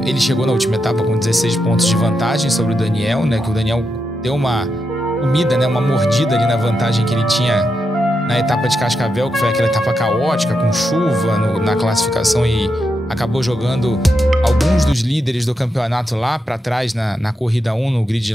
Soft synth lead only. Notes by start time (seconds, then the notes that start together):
0.44 G4
0.72 A4
1.27 A#4
1.83 C#5
4.89 A#4
5.17 C5
5.72 D5
6.27 F5
7.11 D5
7.38 D#5
7.94 F5
8.50 A5
9.33 C#5
10.16 D#5
10.72 C#5
11.55 A4
11.83 A#4
12.24 A4
12.52 A4
12.80 G4
14.05 C5
14.61 D#5
14.88 D5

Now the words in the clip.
Ele chegou na última etapa com 16 pontos de vantagem sobre o Daniel, né? Que o Daniel deu uma comida, né? Uma mordida ali na vantagem que ele tinha na etapa de Cascavel, que foi aquela etapa caótica, com chuva no, na classificação e acabou jogando alguns dos líderes do campeonato lá para trás na, na corrida 1, no grid de